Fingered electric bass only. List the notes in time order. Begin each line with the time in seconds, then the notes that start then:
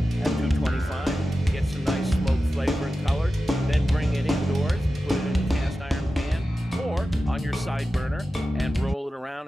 Already playing: A#1
0.26 D2
0.66 F2
1.07 F#1
1.47 G1
1.87 B1
2.28 D#2
2.68 G1
3.08 G#1
3.48 C2
3.89 A#1
4.29 F#1
4.70 G1
5.10 B1
5.51 G1
5.91 G1
6.16 G1
6.32 A#1
6.73 F2
7.13 D2
7.38 C2
7.53 A#1
7.94 G1
8.35 D2
8.76 B1